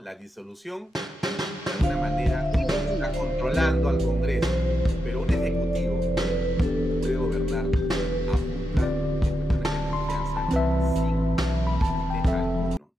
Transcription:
0.95 snare
1.23 snare
1.39 snare
1.66 snare
1.79 sub bass D1, tine electric piano D3 D4, kick, closed hi-hat
1.83 tine electric piano F4 C5, vibraphone F5
2.26 vibraphone E5, kick, closed hi-hat
2.53 kick, closed hi-hat
2.69 vibraphone D5, snare, closed hi-hat
3.13 vibraphone C5, closed hi-hat
3.53 sub bass C2, tine electric piano E3 C4, vibraphone B4, closed hi-hat
3.58 tine electric piano E4 G4
3.99 sub bass A1, closed hi-hat
4.29 vibraphone B4
4.42 sub bass B1, vibraphone C5, snare, closed hi-hat
4.85 sub bass E1, kick, closed hi-hat
5.28 sub bass F1, tine electric piano F3 C4 E4 A4, vibraphone D5, kick, closed hi-hat
5.75 vibraphone C5, closed hi-hat
6.01 closed hi-hat
6.17 vibraphone B4, snare, closed hi-hat
6.57 sub bass E1, tine electric piano E3 B3, kick
6.61 tine electric piano D4 G4, vibraphone A4, closed hi-hat
7.02 vibraphone G4, closed hi-hat
7.32 closed hi-hat
7.48 sub bass D1, closed hi-hat
7.73 vibraphone G4, kick
7.90 sub bass E1, vibraphone B4, snare, closed hi-hat
8.33 sub bass C#1, kick, closed hi-hat
8.74 sub bass D1, tine electric piano D3 C4, kick
8.78 tine electric piano F4 D5, closed hi-hat
9.22 kick, closed hi-hat
9.50 kick
9.65 tine electric piano A5, snare, closed hi-hat
9.93 tine electric piano C6
10.09 tine electric piano B5, closed hi-hat
10.37 tine electric piano A5
10.48 sub bass C2, tine electric piano E3 C4, closed hi-hat
10.53 tine electric piano B4 E5
10.95 sub bass A1, closed hi-hat
11.38 sub bass B1, snare, closed hi-hat
11.67 tine electric piano B5
11.81 sub bass E1, tine electric piano A5, kick, closed hi-hat
12.10 tine electric piano G5
12.24 sub bass F1, tine electric piano F3 C4 A4 E5, kick, closed hi-hat
12.71 closed hi-hat

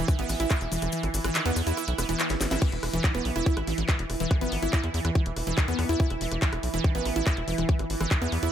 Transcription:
Already playing: synth texture E3
0.08 synth arpeggio sound D#3, kick, cross-stick, closed hi-hat, cabasa
0.19 analog synth bass A1, synth arpeggio sound B3, closed hi-hat, cabasa
0.29 analog synth bass A1, cross-stick, open hi-hat, cabasa
0.40 analog synth bass A1, synth arpeggio sound E4, closed hi-hat, cabasa
0.50 synth arpeggio sound E4, kick, cross-stick, clap, closed hi-hat, cabasa
0.61 analog synth bass E1, closed hi-hat, cabasa
0.72 analog synth bass E1, synth arpeggio sound E3, open hi-hat, cabasa
0.82 analog synth bass E1, synth arpeggio sound E3, cross-stick, closed hi-hat, cabasa
0.92 synth arpeggio sound E3, closed hi-hat, cabasa
1.03 analog synth bass G#1, cross-stick, closed hi-hat, cabasa
1.14 analog synth bass G#1, open hi-hat, cabasa
1.24 analog synth bass G#1, synth arpeggio sound E3, cross-stick, closed hi-hat, cabasa
1.35 synth arpeggio sound D#3, clap, closed hi-hat, cabasa
1.46 analog synth bass E2, synth arpeggio sound B3, closed hi-hat, cabasa
1.56 analog synth bass E2, cross-stick, open hi-hat, cabasa
1.67 analog synth bass E2, synth arpeggio sound E4, closed hi-hat, cabasa
1.77 synth arpeggio sound E4, cross-stick, closed hi-hat, cabasa
1.88 analog synth bass B1, closed hi-hat, cabasa
1.98 analog synth bass E1, synth arpeggio sound B3, cross-stick, open hi-hat, cabasa
2.09 analog synth bass E1, synth arpeggio sound E3, closed hi-hat, cabasa
2.20 synth arpeggio sound E3, clap, closed hi-hat, cabasa
2.29 analog synth bass G#1, snare, closed hi-hat, cabasa
2.41 analog synth bass G#1, snare, open hi-hat, cabasa
2.51 analog synth bass G#1, synth arpeggio sound E4, snare, closed hi-hat, cabasa
2.62 synth arpeggio sound E3, synth texture E3, kick, cross-stick, closed hi-hat, crash
2.72 analog synth bass E1, closed hi-hat
2.83 analog synth bass E1, cross-stick, open hi-hat
2.93 analog synth bass E1, synth arpeggio sound E3, closed hi-hat
3.04 synth arpeggio sound D#3, kick, clap, closed hi-hat
3.15 analog synth bass E1, synth arpeggio sound B3, cross-stick, closed hi-hat
3.25 analog synth bass B1, open hi-hat
3.36 analog synth bass E1, synth arpeggio sound E4, cross-stick, closed hi-hat
3.46 synth arpeggio sound E4, kick, closed hi-hat
3.57 analog synth bass A1, cross-stick, closed hi-hat
3.67 analog synth bass A1, synth arpeggio sound E3, open hi-hat
3.78 analog synth bass A1, synth arpeggio sound E3, closed hi-hat
3.89 synth arpeggio sound E3, kick, cross-stick, clap, closed hi-hat
3.99 analog synth bass E1, closed hi-hat
4.10 analog synth bass E1, cross-stick, open hi-hat
4.20 analog synth bass E1, synth arpeggio sound E3, closed hi-hat
4.31 synth arpeggio sound D#3, kick, cross-stick, closed hi-hat
4.41 analog synth bass G#1, synth arpeggio sound B3, closed hi-hat
4.52 analog synth bass G#1, open hi-hat
4.63 analog synth bass G#1, synth arpeggio sound E4, cross-stick, closed hi-hat
4.73 synth arpeggio sound E4, kick, clap, closed hi-hat
4.84 analog synth bass E2, cross-stick, closed hi-hat
4.94 analog synth bass E2, synth arpeggio sound E3, open hi-hat
5.05 analog synth bass E2, synth arpeggio sound E3, cross-stick, closed hi-hat
5.15 synth arpeggio sound E3, kick, closed hi-hat
5.26 analog synth bass E1, closed hi-hat
5.36 analog synth bass E1, cross-stick, open hi-hat
5.47 analog synth bass E1, synth arpeggio sound E3, closed hi-hat
5.58 synth arpeggio sound D#3, kick, cross-stick, clap, closed hi-hat
5.68 analog synth bass E2, synth arpeggio sound B3, closed hi-hat
5.79 analog synth bass E2, cross-stick, open hi-hat
5.89 analog synth bass E2, synth arpeggio sound E4, closed hi-hat
6.00 synth arpeggio sound E4, kick, closed hi-hat
6.10 analog synth bass E1, cross-stick, closed hi-hat
6.21 analog synth bass E1, synth arpeggio sound E3, open hi-hat
6.32 analog synth bass E1, synth arpeggio sound E3, cross-stick, closed hi-hat
6.42 synth arpeggio sound E3, kick, clap, closed hi-hat
6.53 analog synth bass E1, cross-stick, closed hi-hat
6.63 analog synth bass B1, open hi-hat
6.74 analog synth bass E1, synth arpeggio sound E3, closed hi-hat
6.84 synth arpeggio sound D#3, kick, cross-stick, closed hi-hat
6.95 analog synth bass A1, synth arpeggio sound B3, closed hi-hat
7.05 analog synth bass A1, cross-stick, open hi-hat
7.16 analog synth bass A1, synth arpeggio sound E4, closed hi-hat
7.27 synth arpeggio sound E4, kick, cross-stick, clap, closed hi-hat
7.37 analog synth bass E1, closed hi-hat
7.48 analog synth bass E1, synth arpeggio sound E3, open hi-hat
7.58 analog synth bass E1, synth arpeggio sound E3, cross-stick, closed hi-hat
7.69 kick, closed hi-hat
7.79 analog synth bass G#1, cross-stick, closed hi-hat
7.90 analog synth bass G#1, open hi-hat
8.01 analog synth bass G#1, synth arpeggio sound E3, cross-stick, closed hi-hat
8.11 synth arpeggio sound D#3, kick, clap, closed hi-hat
8.22 analog synth bass E2, synth arpeggio sound B3, closed hi-hat
8.32 analog synth bass E2, cross-stick, open hi-hat
8.43 analog synth bass E2, synth arpeggio sound E4, closed hi-hat

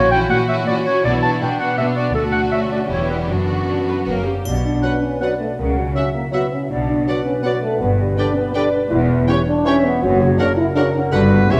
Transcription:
Already playing: double bass section A#1, cello section A#2, harp A#2 A#3 A#4, violin section C#4 E4 F#4, viola section F#4, clarinet C#5
0.11 harp E3, violin section C#4 E4 F#4, clarinet G5
0.30 cello section A#2, harp F#3, violin section C#4 E4 F#4, clarinet F#5
0.48 violin section C#4 E4 F#4, harp F#4, clarinet E5
0.67 cello section A#2, violin section C#4 E4 F#4, harp E4, clarinet D5
0.85 harp E3, violin section C#4 E4 F#4, clarinet C#5
1.04 double bass section B1, cello section B2, harp B2, violin section B3 D4 F#4, viola section E4, clarinet D5
1.22 violin section B3 D4 F#4, harp B3, clarinet A5
1.42 cello section B2, harp F#3, violin section B3 D4 F#4, viola section D4, clarinet G5
1.59 violin section B3 D4 F#4, harp F#4, clarinet F#5
1.78 cello section B2, violin section B3 D4 F#4, harp D4, clarinet E5
1.95 harp B3, violin section D4 F#4, clarinet D5
1.99 violin section B3
2.14 double bass section D2, cello section D2, harp D3, violin section A3 D4 F#4, viola section F#4, clarinet A4
2.32 harp F#3, clarinet F#5
2.52 violin section C#4, harp D4, clarinet E5
2.72 harp F#4, clarinet D5
2.91 double bass section E1, cello section E2, harp E3, violin section G3 B3 G4, viola section E4, clarinet C#5
3.10 harp B3 E4, clarinet B4
3.29 double bass section F#1, cello section F#2, harp F#2, violin section B3 D4 F#4, viola section D4, clarinet F#4
3.50 harp D3
3.68 harp F#3, viola section D4
3.88 harp D4, viola section B4
4.06 double bass section F#1, cello section F#2, harp F#2, violin section A#3 C#4 F#4, french horn section B3, viola section A#4
4.25 harp A#3 C#4, french horn section C#4, viola section G4
4.45 double bass section B1, harp B2, cello section B2, french horn section D4, flute section D5, triangle
4.65 harp F#3, french horn section D4
4.83 bassoon F#3, harp B3, viola section F#4, clarinet F#4, flute section B4, violin section B4 F#5, oboe F#5
5.02 french horn section C#4, harp D4
5.21 bassoon F#3, french horn section B3, clarinet F#4, viola section F#4, harp F#4, violin section B4 F#5, flute section D5, oboe F#5
5.40 french horn section A3, harp D4
5.58 double bass section C#2, harp C#3, cello section C#3, french horn section A#3, flute section F#5
5.77 french horn section F#3, harp C#4
5.95 bassoon F#3, harp F#3, french horn section C#4, clarinet F#4, viola section F#4, oboe E5, flute section E5, violin section E5 F#5
6.14 french horn section A#3, harp E4
6.32 bassoon F#3, french horn section B3, harp F#4, viola section F#4, clarinet F#4, oboe E5, violin section E5 F#5, flute section E5
6.53 french horn section C#4, harp E4
6.70 double bass section B1, cello section B2, harp B2, french horn section D4, flute section D5
6.89 harp B3, french horn section D4
7.07 bassoon F#3, harp F#3, viola section F#4, clarinet F#4, flute section B4, oboe D5, violin section D5 F#5
7.25 french horn section C#4, harp D4
7.43 bassoon F#3, french horn section B3, viola section F#4, harp F#4, clarinet F#4, violin section D5 F#5, oboe D5
7.62 french horn section A3, harp D4
7.79 double bass section G1, cello section G2, harp G2, french horn section B3, flute section B4
7.99 harp D3, french horn section G3
8.16 bassoon D3, harp G3, french horn section D4, clarinet G4, viola section B4, violin section D5 G5, oboe D5
8.36 french horn section B3, harp D4
8.54 bassoon D3, french horn section D4, clarinet G4, harp B4, viola section B4, violin section D5 G5, oboe D5
8.73 harp D4
8.91 double bass section E1, harp E2, cello section E2, french horn section E4
9.09 harp E3, french horn section E4
9.28 bassoon E3, harp G3, french horn section C#4, clarinet G4, oboe C#5, viola section C#5, violin section C#5 G5
9.47 french horn section D4, harp G4
9.65 bassoon E3, french horn section C#4, clarinet G4, harp C#5, oboe C#5, viola section C#5, violin section C#5 G5, flute section E5
9.83 french horn section B3, harp G4
10.02 double bass section F#1, cello section F#2, harp F#2, french horn section F#4, flute section C#5
10.21 harp C#3, french horn section F#4
10.37 bassoon C#3, harp A#3, french horn section D4, clarinet F#4, flute section A#4, oboe A#4, viola section A#4, violin section C#5 F#5
10.57 french horn section E4, harp F#4
10.75 bassoon C#3, french horn section D4, clarinet F#4, viola section A#4, flute section A#4, oboe A#4, harp C#5, violin section C#5 F#5
10.94 french horn section C#4, harp F#4
11.12 double bass section G1, harp G2, cello section G2, bassoon D3, french horn section D4, clarinet F#4, viola section G4, flute section B4, oboe B4, violin section B4 F#5
11.32 french horn section B3, harp F#4 B4
11.49 double bass section E1, harp E2, cello section E2, bassoon E3, french horn section C#4, clarinet G4, viola section G4, oboe C#5, violin section C#5 E5, flute section E5

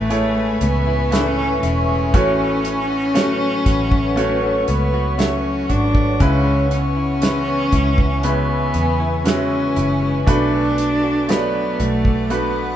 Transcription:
Already playing: fingered electric bass A1, grand piano A2 A3 E4 G#4 C#5, clean electric guitar E3 A3 C#4 E4, cello A3, ambient pad B4 E5 G#5 C#6
0.10 clean electric guitar A2, grand piano A3 E4 G#4 C#5, closed hi-hat
0.37 clean electric guitar G#3
0.61 fingered electric bass C#2, cello B3, clean electric guitar C#4, closed hi-hat
0.87 clean electric guitar E4
1.12 clean electric guitar E3, grand piano A3 E4 G#4 B4, cello C#4, snare, closed hi-hat
1.20 cello D4
1.27 cello C#4
1.38 clean electric guitar C#4
1.63 fingered electric bass E1, cello C#4, clean electric guitar E4, closed hi-hat
1.89 clean electric guitar G#3
2.14 fingered electric bass A1, clean electric guitar A2, grand piano A2 A3 C#4 F#4 C#5, ambient pad C#5 F#5, kick, closed hi-hat
2.39 clean electric guitar A3
2.64 clean electric guitar C#4, closed hi-hat
2.90 clean electric guitar F#4
3.14 clean electric guitar F#3, grand piano A3 C#4 F#4 C#5, snare, closed hi-hat
3.41 clean electric guitar C#4
3.66 fingered electric bass A1, clean electric guitar F#4, kick, closed hi-hat
3.92 clean electric guitar A3, kick
4.16 grand piano A3 C#4 F#4 C#5, closed hi-hat
4.43 clean electric guitar A3
4.68 fingered electric bass C#2, cello B3, clean electric guitar C#4, closed hi-hat
4.94 clean electric guitar F#4
5.18 clean electric guitar F#3, grand piano A3 F#4 C#5 E5, cello C#4, snare, closed hi-hat
5.69 fingered electric bass G#1, cello D4, clean electric guitar F#4, kick, closed hi-hat
5.95 clean electric guitar A3, kick
6.20 fingered electric bass C#2, clean electric guitar C#3, grand piano C#3 G#3 C#4 E4 B4, cello C#4, ambient pad B4 E5 G#5, kick, closed hi-hat
6.46 clean electric guitar G#3
6.71 clean electric guitar B3, cello C#4, closed hi-hat
6.96 clean electric guitar E4
7.21 clean electric guitar E3, grand piano G#3 C#4 E4 B4, snare, closed hi-hat
7.47 clean electric guitar B3
7.72 fingered electric bass C#2, clean electric guitar E4, kick, closed hi-hat
7.98 clean electric guitar G#3, kick
8.23 clean electric guitar C#3, grand piano G#3 C#4 E4 B4, cello B3, closed hi-hat
8.49 clean electric guitar G#3
8.74 fingered electric bass E2, clean electric guitar B3, closed hi-hat
9.00 clean electric guitar E4
9.25 clean electric guitar E3, grand piano G#3 C#4 E4 F#4, cello C#4, snare, closed hi-hat
9.51 clean electric guitar B3
9.76 fingered electric bass F#1, clean electric guitar E4, closed hi-hat
10.02 clean electric guitar G#3
10.27 fingered electric bass B1, grand piano B2 A3 D4 F#4 B4, clean electric guitar B2, cello D4, ambient pad F#5 A5 D6, kick, closed hi-hat
10.53 clean electric guitar A3
10.78 clean electric guitar D4, closed hi-hat
11.04 clean electric guitar F#4
11.28 clean electric guitar F#3, grand piano A3 D4 F#4 C#5, cello B3, snare, closed hi-hat
11.36 grand piano D5
11.55 clean electric guitar D4
11.80 fingered electric bass B1, cello A3, clean electric guitar F#4, closed hi-hat
12.05 clean electric guitar A3, kick
12.30 clean electric guitar B2, grand piano A3 D4 F#4 B4, cello B3, ambient pad G#5, closed hi-hat
12.56 clean electric guitar A3

